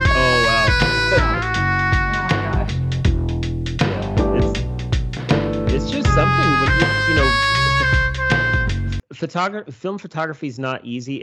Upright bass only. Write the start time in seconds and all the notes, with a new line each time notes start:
Already playing: E1
0.80 A1
1.56 F#1
2.31 G1
2.68 F1
3.05 E1
3.81 G1
4.56 B1
5.31 G1
5.92 muted upright bass stroke
6.05 F1
6.81 G#1
7.55 C2
8.30 A#1
8.67 F#1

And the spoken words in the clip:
Oh wow. oh. oh my gosh. Yeah, yeah, it's it's just something when you you know photography film photography is not easy.